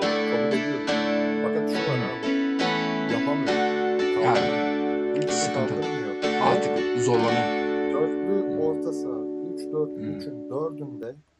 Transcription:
X:1
M:4/4
L:1/8
Q:"Swing" 1/4=65
K:D
V:1 name="Twelve-string acoustic guitar"
[A,,D,A,DEA] [A,DEA] [A,,D,A,DEA]2 [B,CEA] [B,CEA] [A,,E,B,CEA] [B,CEA] | [D,A,DFA] [DFA] [D,A,DFA]2 [A,DFA] [DFA] [D,A,DFA] [DFA] | [D,A,DFA]8 |]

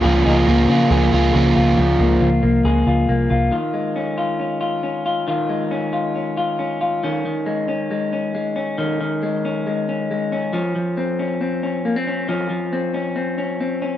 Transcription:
X:1
M:4/4
L:1/16
Q:1/4=137
K:Db
V:1 name="Overdriven electric guitar"
[D,F,B,FA]2 [B,FA]2 [D,F,B,FA]2 [B,FA]2 [F,B,FA]2 [B,FA]2 [D,F,B,FA]4 | z16 | z16 | z16 |
z16 | z16 | z16 | z16 |]
V:2 name="Clean electric guitar"
[F,B,FA]2 E F B,2 F2 A2 F2 A2 F2 | F,2 B,2 F2 B,2 A2 F2 B,2 F2 | [E,F]2 A,2 D2 F2 D2 F2 D2 F2 | [E,F]2 A,2 D2 F2 D2 F2 D2 F2 |
[E,D]2 E,2 A,2 D2 A,2 D2 A,2 D2 | [E,D]2 E,2 A,2 D2 A,2 D2 A,2 D2 | [F,D]2 F,2 C2 D2 C2 D2 B, C D2 | [F,D]2 F,2 C2 D2 C2 D2 C2 D2 |]
V:3 name="Picked electric bass" clef=bass
D,,2 D,,2 D,,2 D,2 D,,2 D,,2 D,,2 D,,2 | D,,2 D,,2 D,,2 C,,2 D,,2 D,,2 C,,2 C,,2 | z16 | z16 |
z16 | z16 | z16 | z16 |]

